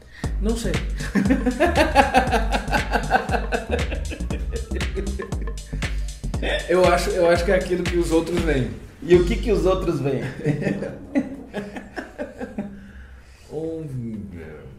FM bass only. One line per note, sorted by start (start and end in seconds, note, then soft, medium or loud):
0.24 0.55 G1 loud
0.64 0.94 G1 medium
1.00 1.10 G1 loud
1.66 2.08 D2 medium
2.17 2.23 A#1 medium
2.27 2.59 G1 loud
2.68 2.97 G1 loud
3.03 3.13 G1 loud
3.69 4.11 D2 medium
4.20 4.27 A#1 medium
4.30 4.62 C2 loud
4.71 5.01 C2 loud
5.07 5.16 C2 loud
5.73 6.02 G1 medium
6.24 6.30 F1 medium
8.37 8.53 G1 medium
9.13 9.86 G1 loud